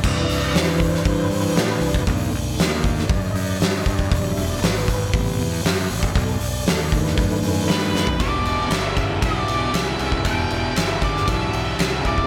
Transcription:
<<
  \new Staff \with { instrumentName = "Lead electric guitar" } { \time 4/4 \key e \minor \tempo 4 = 118 r1 | r1 | r1 | r2. b'4 |
d''4 e''8 e''8 d''4 e''4 | g''4 e''8 d''8 e''4 e''8 d''8 | }
  \new Staff \with { instrumentName = "Tonewheel organ" } { \time 4/4 \key e \minor \tuplet 3/2 { d''8 e''8 d''8 } c''2 r4 | r2 \tuplet 3/2 { <cis'' d''>8 dis''8 d''8 <cis'' d''>8 dis''8 d''8 } | \tuplet 3/2 { d''8 e''8 d''8 } b'2 \tuplet 3/2 { r4 d''8 } | \tuplet 3/2 { a'8 d''8 d''8 a'8 d''8 b'8~ } b'2 |
<d' e' g'>1~ | <d' e' g'>1 | }
  \new Staff \with { instrumentName = "Tonewheel organ" } { \time 4/4 \key e \minor <e d' b'>1 | <dis a d'>4. <dis a d'>8 r2 | <fis g d'>8 r4. <c g b>8 r4. | r4. <dis a d'>2~ <dis a d'>8 |
r1 | r1 | }
  \new Staff \with { instrumentName = "Overdriven electric guitar" } { \clef bass \time 4/4 \key e \minor r1 | r1 | r1 | r1 |
<e, b,>4 <e, cis>8 <e, cis>8 <e, b,>4 <e, cis>8 <e, cis>8 | <e, b,>4 <e, cis>8 <e, cis>8 <e, b,>4 <e, cis>8 <e, cis>8 | }
  \new Staff \with { instrumentName = "Fingered electric bass" } { \clef bass \time 4/4 \key e \minor c,8 c,8 e,4 g,8 g,8 a,8 c,8 | b,,8 b,,8 dis,4 fis,8 fis,8 g,8 g,8 | e,,8 e,,8 gis,,4 a,,8 e,8 fis,8 a,,8 | b,,8 b,,8 dis,4 fis,8 fis,8 g,8 fis,8 |
e,,8 e,,8 g,,4 b,,8 b,,8 c,8 c,8 | e,,8 e,,8 g,,4 b,,8 b,,8 c,8 c,8 | }
  \new DrumStaff \with { instrumentName = "Drums" } \drummode { \time 4/4 <cymc bd>8 hho8 <hho sn>8 <hho bd>16 sn16 <hho bd>8 hho8 <hho sn>8 hho16 bd16 | <hho bd>8 hho8 <hho sn>8 <hho bd>16 sn16 <hho bd>8 hho8 <hho sn>8 <hho bd>16 bd16 | <hho bd>8 hho8 <hho sn>8 <hho bd>8 <hho bd>8 hho8 <hho sn>8 hho16 bd16 | <hho bd>8 hho8 <hho sn>8 <hho bd>16 sn16 <hho bd>8 hho8 <hho sn>8 sn16 tomfh16 |
<bd cymr>8 cymr8 <cymr sn>8 <bd cymr>8 <bd cymr>8 cymr8 <cymr sn>8 cymr16 bd16 | <bd cymr>8 cymr8 <cymr sn>8 <bd cymr>16 sn16 <bd cymr>8 cymr8 <cymr sn>8 <bd cymr>16 bd16 | }
>>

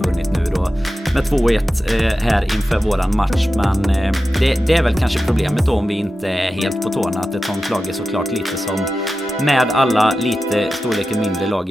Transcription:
<<
  \new Staff \with { instrumentName = "Ambient pad" } { \time 4/4 \key e \minor \tempo 4 = 146 r1 | r1 | r1 | r1 |
<d' g' b' e''>1~ | <d' g' b' e''>1 | <e' e'' g''>1 | }
  \new Staff \with { instrumentName = "Synth keys" } { \time 4/4 \key e \minor <g d' e'>1~ | <g d' e'>1 | <b c' e'>1 | <fis d' e'>1 |
<g d' e'>1~ | <g d' e'>1 | <b c' e'>1 | }
  \new Staff \with { instrumentName = "808-style bass" } { \clef bass \time 4/4 \key e \minor e,,8 g,,16 e,,8 e,,8. r8 e,,4. | e,,8. e,,8. e,,4 e,,4 g,,8 | c,8. g,8 c,4~ c,16 c,4. | d,8. d8. d,8 r2 |
r1 | r1 | r1 | }
  \new DrumStaff \with { instrumentName = "Drums" } \drummode { \time 4/4 <hh bd>16 hh16 hh16 <hh bd>16 hh16 <hh bd>16 hh8 <hc hh>16 hh16 <hc hh bd>16 hh16 hh16 hh16 hh8 | <hh bd>16 hh16 <hc hh>16 <hh bd>16 hh16 hh16 <hh bd>8 <hc hh>16 hh16 <hh bd>16 hh16 hh16 hh16 hh8 | <hh bd>16 hh16 hh16 <hh bd>16 hh16 <hh bd>16 hh8 <hc hh>16 hh16 <hc hh bd>16 hh16 hh16 hh16 hh8 | <hh bd>16 hh16 <hc hh>16 <hh bd>16 hh16 hh16 <hho bd>8 r4 r4 |
hh16 hh16 hh16 hh16 hh16 hh16 hh8 <hc hh>16 hh16 <hc hh>16 hh16 hh16 hh16 hh8 | hh16 hh16 <hc hh>16 hh16 hh16 hh16 hh8 <hc hh>16 hh16 hh16 hh16 hh16 hh16 hh8 | hh16 hh16 hh16 hh16 hh16 hh16 hh8 <hc hh>16 hh16 <hc hh>16 hh16 hh16 hh16 hh8 | }
>>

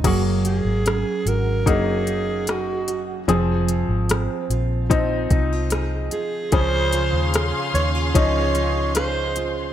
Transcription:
<<
  \new Staff \with { instrumentName = "String section" } { \time 4/4 \key ges \lydian \tempo 4 = 74 r1 | r1 | <des' aes' f'' c'''>1 | }
  \new Staff \with { instrumentName = "Alto saxophone" } { \time 4/4 \key ges \lydian ges'8 aes'4 bes'8 aes'4 ges'8. r16 | r2. r8 aes'8 | c''4 r8 des''8 des''4 c''8. r16 | }
  \new Staff \with { instrumentName = "Nylon-string guitar" } { \time 4/4 \key ges \lydian ges8 ges'8 des'8 ges'8 des'8 ges'8 aes'8 ges'8 | f8 f'8 c'8 f'8 c'8 ees'16 f'16 aes'8 f'8 | des8 f'4 ees'16 f'8. f'8 aes'8 f'8 | }
  \new Staff \with { instrumentName = "Upright piano" } { \time 4/4 \key ges \lydian <ges bes aes'>2 <ges bes ees'>2 | <f c' aes'>2 <f c' ees'>2 | <f des' aes'>2 <f des' ees'>2 | }
  \new Staff \with { instrumentName = "Upright piano" } { \clef bass \time 4/4 \key ges \lydian r1 | r1 | des4. r2 r8 | }
  \new Staff \with { instrumentName = "Fingered electric bass" } { \clef bass \time 4/4 \key ges \lydian ges,,8. aes,,8 r16 aes,,8 ges,,2 | f,,8. aes,,8 r16 bes,,4 c,4 r8 | des,8. ees,8 r16 ees,8 des,2 | }
  \new DrumStaff \with { instrumentName = "Drums" } \drummode { \time 4/4 <cymc hh bd>8 hh8 <hh ss>8 hh8 <hh bd>8 hh8 <hh ss>8 hh8 | hh8 hh8 <hh ss>8 hh8 <hh bd>8 <hh bd>8 <hh ss>8 hh8 | <hh bd>8 hh8 <hh ss>8 hh8 <hh bd>8 hh8 <hh ss>8 hh8 | }
>>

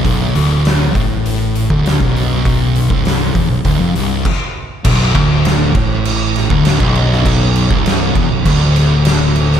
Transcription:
<<
  \new Staff \with { instrumentName = "Distorted electric guitar" } { \clef bass \time 4/4 \key b \minor \tempo 4 = 100 b,,8 d,4 a,4~ a,16 d,8 b,,8.~ | b,,8. c,8. e,16 b,,16 d,16 eis,16 c,8 r4 | b,,8 d,4 a,4~ a,16 d,8 b,,8.~ | b,,8. c,8. e,16 b,,16 d,2 | }
  \new Staff \with { instrumentName = "Distorted electric guitar" } { \clef bass \time 4/4 \key b \minor b,,8 d,4 a,4~ a,16 d,8 b,,8.~ | b,,8. c,8. e,16 b,,16 d,16 eis,16 c,8 r4 | b,,8 d,4 a,4~ a,16 d,8 b,,8.~ | b,,8. c,8. e,16 b,,16 d,2 | }
  \new Staff \with { instrumentName = "Distorted electric guitar" } { \clef bass \time 4/4 \key b \minor r1 | r1 | b,,8 d,4 a,4~ a,16 d,8 b,,8.~ | b,,8. c,8. e,16 b,,16 d,2 | }
  \new Staff \with { instrumentName = "Fingered electric bass" } { \clef bass \time 4/4 \key b \minor b,,,8 d,,4 a,,4~ a,,16 d,,8 b,,,8.~ | b,,,8. c,,8. e,,16 b,,,16 d,,16 eis,,16 c,,8 r4 | b,,,8 d,,4 a,,4~ a,,16 d,,8 b,,,8.~ | b,,,8. c,,8. e,,16 b,,,16 d,,2 | }
  \new DrumStaff \with { instrumentName = "Drums" } \drummode { \time 4/4 <hho bd>8 hho8 <hho sn>8 <hho bd>8 hho8 hho16 bd16 <hho sn>16 bd16 hho8 | <hho bd>8 hho16 bd16 <hho sn>8 <hho bd>8 <hho bd>8 hho8 <cymc bd>4 | <cymc bd>8 <cymc bd>8 <cymc sn>8 <cymc bd>8 cymc8 <cymc sn>16 bd16 <cymc sn>16 bd16 cymc16 sn16 | <cymc bd>8 cymc16 bd16 <cymc sn>8 <cymc bd>8 <cymc bd>8 <cymc sn>8 <cymc sn>8 cymc16 sn16 | }
>>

